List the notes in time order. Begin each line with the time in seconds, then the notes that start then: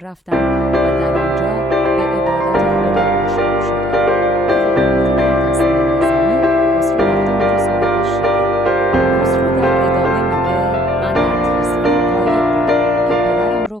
0.31 C2 C3 E4 G4 C5 D5
0.73 E4 G4 C5 D5
1.15 E4 G4 C5 E5
1.70 E4 G4 C5 D5
1.84 E4 G4 C5 D5
1.99 A5
2.26 A#5
2.40 C6
2.54 G1 G2 F4 G4 A#4 D5
2.95 F4 G4 A#4 F5
3.37 F4 G4 A#4 D5
3.92 F4 G4 A#4 D5
4.07 F4 G4 A#4 C5
4.48 E4 G4 C5 D5
4.76 C2 C3 E4 G4 C5 D5
5.17 E4 G4 C5 D5
5.59 E4 G4 C5 D5
6.01 E4 G4 C5 E5
6.42 E4 G4 C5 E5
6.98 G1 G2 F4 G4 A#4 D5
7.40 F4 G4 A#4 D5
7.81 F4 G4 A#4 D5
8.23 F4 G4 A#4 D5
8.65 F4 G4 A#4 C5
8.93 F1 F2 F4 G4 G#4 C5
9.00 A4
9.62 F4 G4 A4 C5
10.04 F4 G4 A4 C5
10.32 A5
10.46 F5
10.74 E5
10.88 D5
11.02 C5
11.15 A#1 A#2 D4 F4 A#4 D5
11.84 D4 F4 A#4 D5
12.26 D4 F4 A#4 E5
12.68 D4 F4 A#4 D5
13.09 D4 F4 A#4 F5